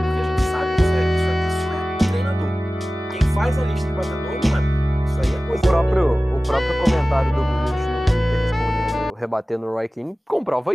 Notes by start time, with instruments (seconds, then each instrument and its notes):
Already playing: fingered electric bass D#2, tonewheel organ D#3 B3 A4 C#5
0.03 harmonica F#4
0.38 kick, snare, closed hi-hat
0.78 fingered electric bass E2, tonewheel organ G#3 E4 F#4 D5, upright piano F#4 G#4 D5, kick, closed hi-hat
1.59 closed hi-hat
1.99 fingered electric bass F#2, snare, closed hi-hat
2.80 closed hi-hat
3.21 fingered electric bass D2, kick, closed hi-hat
4.02 closed hi-hat
4.42 fingered electric bass C#2, snare, closed hi-hat
5.23 kick, snare, closed hi-hat
5.63 fingered electric bass B1, tonewheel organ D#3 B3 A4 C#5, upright piano F#4 A4 C#5, kick, closed hi-hat
6.44 closed hi-hat
6.52 harmonica B4
6.85 fingered electric bass C#2, snare, closed hi-hat
6.90 harmonica F#4 A4
7.32 harmonica D4
7.66 closed hi-hat
7.71 harmonica F#4
8.07 fingered electric bass A1, harmonica B4, kick, closed hi-hat
8.52 harmonica A4
8.88 closed hi-hat
8.92 harmonica D4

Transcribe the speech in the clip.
Porque a gente sabe que isso é, isso é, isso é treinador. Quem faz a lista de batedor não é. Isso aí é coisa. O próprio, o próprio comentário do Grealish no Twitter respondendo, rebatendo o Roy Keane comprova